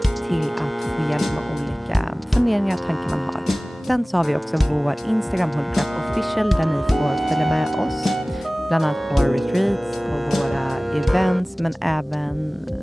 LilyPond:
<<
  \new Staff \with { instrumentName = "Alto saxophone" } { \time 6/8 \key ees \minor \tempo 4. = 53 aes'2 r4 | r2. | r4. ees''4. | ges''4. ges''8 ees''8 des''8 |
ces''4 r8 bes'4. | }
  \new Staff \with { instrumentName = "Upright piano" } { \time 6/8 \key ees \minor r2. | r2. | r2. | <des' ees' ges' aes'>2. |
<bes ces' d' aes'>2. | }
  \new Staff \with { instrumentName = "Upright piano" } { \clef bass \time 6/8 \key ees \minor r2. | r2. | r2. | ees4. r4. |
bes,4. r4. | }
  \new Staff \with { instrumentName = "Baritone saxophone" } { \clef bass \time 6/8 \key ees \minor bes,2~ bes,8 ees,8 | f,2 r8 a,8 | bes,2~ bes,8 des,8 | ees,2 r8 aes,8 |
bes,2~ bes,8 d,8 | }
  \new DrumStaff \with { instrumentName = "Drums" } \drummode { \time 6/8 <hh bd>8 hh8 hh8 <hh sn>8 hh8 <hh bd>8 | <hh bd>8 hh8 hh8 <hh sn>8 hh8 hh8 | <hh bd>8 hh8 hh8 <hh sn>8 hh8 <hh bd>8 | <hh bd>8 hh8 hh8 <hh sn>8 hh8 hh8 |
<hh bd>8 hh8 hh8 <hh sn>8 hh8 <hh bd>8 | }
>>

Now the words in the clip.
till att få hjälp med olika funderingar och tankar man har. Sen så har vi också vår Instagram Holycrap official där ni får följa med oss bland annat på våra retreats, på våra events, men även